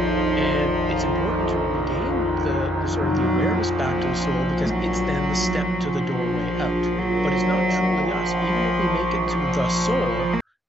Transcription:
Already playing: A#1 F2 F3 D#4 F4 C#5 A#5
3.00 F#3
3.57 A#1 F3 F4
4.35 C5
4.64 A3
4.71 F#3
5.85 F3
6.98 F#3
8.09 F3
9.23 F3
10.34 A#3

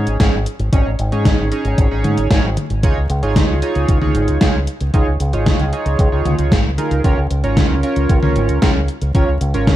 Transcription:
Already playing: C#4 D#4 G#4 C#5
0.07 G#1, closed hi-hat
0.20 G#1 C#4 D#4 G#4 C#5, kick, snare, closed hi-hat
0.33 G#1
0.46 closed hi-hat
0.59 G#1, closed hi-hat
0.73 G#1 C#4 D#4 G#4 C#5, kick, closed hi-hat
0.86 G#1
0.99 G#1, closed hi-hat
1.12 G#2 C#4 D#4 G#4 C#5, closed hi-hat
1.25 G#1, kick, snare, closed hi-hat, high tom
1.39 G#1
1.52 C#4 D#4 G#4 C#5, closed hi-hat
1.65 G#1, closed hi-hat
1.78 G#1, kick, closed hi-hat
1.91 G#1 C#4 D#4 G#4 C#5
2.04 G#2, closed hi-hat, high tom
2.17 G#1, closed hi-hat
2.31 G#1 C#4 D#4 G#4 C#5, kick, snare, closed hi-hat
2.44 G#1
2.57 closed hi-hat, high tom
2.70 G#1, closed hi-hat
2.83 C#2 D#4 F4 G#4 C#5, kick, closed hi-hat
2.97 C#2
3.10 C#2, closed hi-hat
3.23 G#1 D#4 F4 G#4 C#5, closed hi-hat
3.36 C#2, kick, snare, closed hi-hat, high tom
3.49 C#2
3.62 D#4 F4 G#4 C#5, closed hi-hat
3.75 C#2, closed hi-hat
3.88 C#2, kick, closed hi-hat
4.02 C#2 D#4 F4 G#4 C#5, high tom
4.15 G#1, closed hi-hat
4.28 C#2, closed hi-hat
4.41 C#2 D#4 F4 G#4 C#5, kick, snare, closed hi-hat
4.54 C#2
4.67 closed hi-hat
4.81 C#2, closed hi-hat
4.94 C#2 D#4 F4 G#4 C#5, kick, closed hi-hat
5.07 C#2
5.20 C#2, closed hi-hat
5.33 G#1 D#4 F4 G#4 C#5, closed hi-hat
5.46 C#2, kick, snare, closed hi-hat, high tom
5.59 C#2, closed hi-hat
5.73 D#4 F4 G#4 C#5, closed hi-hat
5.86 C#2, closed hi-hat
5.99 C#2, kick, closed hi-hat
6.12 C#2 D#4 F4 G#4 C#5
6.25 C#2, closed hi-hat, high tom
6.38 C#2 D#4 F4 G#4 C#5, closed hi-hat
6.52 G#1, kick, snare, closed hi-hat
6.65 C#2
6.78 D#4 F4 G#4 A#4, closed hi-hat, high tom
6.91 C#2, closed hi-hat
7.04 C#2 C#4 F4 A#4 C#5, kick, closed hi-hat
7.17 C#2
7.30 C#2, closed hi-hat
7.44 G#1 C#4 F4 A#4 C#5, closed hi-hat
7.57 C#2, kick, snare, closed hi-hat, high tom
7.70 C#2
7.83 C#4 F4 A#4 C#5, closed hi-hat
7.96 C#2, closed hi-hat
8.09 C#2, kick, closed hi-hat
8.23 C#2 C#4 F4 A#4 C#5, high tom
8.36 G#1, closed hi-hat
8.49 C#2, closed hi-hat
8.62 C#2 C#4 F4 A#4 C#5, kick, snare, closed hi-hat
8.75 C#2
8.88 closed hi-hat
9.01 C#2, closed hi-hat
9.15 C#2 C#4 F4 A#4 C#5, kick, closed hi-hat
9.28 C#2
9.41 C#2, closed hi-hat
9.54 G#1 C#4 F4 A#4 C#5, closed hi-hat
9.67 C#2, kick, snare, closed hi-hat, high tom

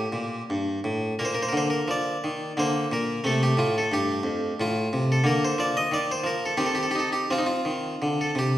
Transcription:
Already playing: A#3 G4
0.12 A#2
0.50 G2
0.84 A2
1.19 A#2 A#3 A#4
1.25 C5
1.35 A#4
1.43 C5
1.49 D3 A#4
1.57 C5
1.70 A#4
1.88 F3 D5
2.24 D#3
2.57 D3 A#3 C5
2.92 A#2 A#4
3.24 C3 A3 A4
3.43 G4
3.57 A2 F4
3.78 A4
3.92 G2 G4
4.23 F2
4.60 A2 F4
4.93 C3
5.12 A4
5.24 D3 A#3 A#4
5.45 C5
5.58 F3 D5
5.77 D#5
5.92 D#3 D5
6.11 C5
6.24 F3 A#4
6.46 A4
6.57 D#3 C4 G4
6.66 A4
6.75 G4
6.83 A4
6.91 G4
6.95 D#4 A4
7.13 G4
7.30 F3 C4 F4
7.38 D#4
7.46 F4
7.65 D#3
8.02 D3
8.21 A4
8.35 C3 G4

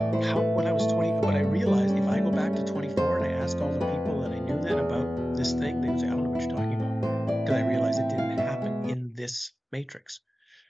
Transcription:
Already playing: A2 E3 A3 D5
0.13 E4 C5
0.36 A4 B4
0.58 E4
0.79 A3
1.02 E4
1.23 G2 A4
1.44 A3
1.66 G3
1.89 C#4
2.11 A3
2.33 C#4
2.53 A3
2.75 C#4
2.97 F2 C5
3.19 A3
3.41 F3
3.60 D4
3.81 F2 B4
4.05 A3
4.25 F3
4.49 D4
4.70 E2 G#4
4.95 B3
5.17 B2
5.42 E4
5.64 B3
5.88 E4
6.12 B3
6.35 E4
6.57 A2
6.80 C4
7.03 E3 C5
7.27 E4 D5
7.50 C4 E5
7.74 E4
7.96 C4
8.18 E4 F5
8.38 B2 E5
8.62 G#3
8.84 B3

